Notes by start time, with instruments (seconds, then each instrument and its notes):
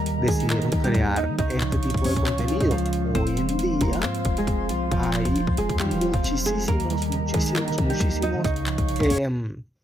Already playing: 808-style bass D#2, tine electric piano D#3 G3, nylon-string guitar A#3 A#4, flute section G4 A#4 D#5 A#5
0.06 closed hi-hat
0.28 808-style bass D#3, nylon-string guitar G#3 G#4, tine electric piano D#4, kick, closed hi-hat
0.40 closed hi-hat
0.50 nylon-string guitar A#3 A#4, tine electric piano D#5, clap, closed hi-hat
0.62 closed hi-hat
0.72 808-style bass D#3, tine electric piano D#4, kick, closed hi-hat
0.84 nylon-string guitar G3 G4, closed hi-hat
0.94 808-style bass D#2, tine electric piano A#3, kick, closed hi-hat
1.16 nylon-string guitar D#4 D#5, closed hi-hat
1.28 808-style bass D#3
1.38 808-style bass C#2, tine electric piano C#3, nylon-string guitar D#4 D#5, flute section F4 C#5 F5 C#6, kick, closed hi-hat
1.50 closed hi-hat
1.61 tine electric piano F3, clap, closed hi-hat
1.72 808-style bass C2, kick, closed hi-hat
1.83 closed hi-hat
1.90 closed hi-hat
1.94 808-style bass C#2, kick, closed hi-hat
2.04 808-style bass F2, tine electric piano C#4, nylon-string guitar C#4 C#5, open hi-hat
2.16 808-style bass C#2, kick, closed hi-hat
2.27 tine electric piano C#5, clap, closed hi-hat
2.38 nylon-string guitar F3 F4, closed hi-hat
2.48 tine electric piano C#4, closed hi-hat
2.61 808-style bass G#2, nylon-string guitar D#4 D#5, kick, closed hi-hat
2.71 808-style bass C#2, nylon-string guitar F3 F4, tine electric piano G#3, closed hi-hat
2.78 closed hi-hat
2.86 closed hi-hat
2.93 closed hi-hat
3.15 808-style bass F1, tine electric piano F3, nylon-string guitar C4 C5, flute section C5 C6, kick, closed hi-hat
3.27 closed hi-hat
3.37 tine electric piano G#3, closed hi-hat
3.49 closed hi-hat
3.59 closed hi-hat
3.81 808-style bass F1, nylon-string guitar A#3 A#4, tine electric piano F4, kick, closed hi-hat
3.93 closed hi-hat
4.03 808-style bass G#2, nylon-string guitar C4 C5, tine electric piano F5, clap, closed hi-hat
4.15 closed hi-hat
4.25 808-style bass F1, tine electric piano F4, kick, closed hi-hat
4.37 nylon-string guitar G#3 G#4, closed hi-hat
4.47 808-style bass F1, tine electric piano C4, kick, closed hi-hat
4.69 808-style bass C2, nylon-string guitar F3 F4, closed hi-hat
4.91 808-style bass F1, tine electric piano F3, nylon-string guitar F3 F4, kick, closed hi-hat
5.03 closed hi-hat
5.14 clap, closed hi-hat
5.25 808-style bass F1, kick, closed hi-hat
5.36 closed hi-hat
5.47 808-style bass C2, kick
5.57 808-style bass F1, nylon-string guitar G#3 G#4, tine electric piano F4, closed hi-hat
5.69 808-style bass F2, kick, closed hi-hat
5.80 nylon-string guitar G3 G4, tine electric piano F5, clap, closed hi-hat
5.91 808-style bass D#1, closed hi-hat
6.01 tine electric piano F4, closed hi-hat
6.14 808-style bass F1, nylon-string guitar F3 F4, kick, closed hi-hat
6.24 808-style bass F1, tine electric piano C4, closed hi-hat
6.46 nylon-string guitar G#3 G#4, closed hi-hat
6.68 808-style bass D#2, tine electric piano D#3, nylon-string guitar A#3 A#4, flute section G4 A#4 D#5 A#5, kick, closed hi-hat
6.80 closed hi-hat
6.90 tine electric piano G3, closed hi-hat
7.02 closed hi-hat
7.12 closed hi-hat
7.34 808-style bass D#3, nylon-string guitar G#3 G#4, tine electric piano D#4, kick, closed hi-hat
7.46 closed hi-hat
7.56 nylon-string guitar A#3 A#4, tine electric piano D#5, clap, closed hi-hat
7.68 closed hi-hat
7.78 808-style bass D#3, tine electric piano D#4, kick, closed hi-hat
7.90 nylon-string guitar G3 G4, closed hi-hat
8.00 808-style bass D#2, tine electric piano A#3, kick, closed hi-hat
8.22 nylon-string guitar D#4 D#5, closed hi-hat
8.34 808-style bass D#3
8.44 808-style bass C#2, tine electric piano C#3, nylon-string guitar D#4 D#5, flute section G#4 C#5 F5 C#6, kick, closed hi-hat
8.56 closed hi-hat
8.66 tine electric piano F3, clap, closed hi-hat
8.78 808-style bass C2, kick, closed hi-hat
8.89 closed hi-hat
8.96 closed hi-hat
9.00 808-style bass C#2, kick, closed hi-hat
9.10 808-style bass F2, tine electric piano C#4, nylon-string guitar C#4 C#5, open hi-hat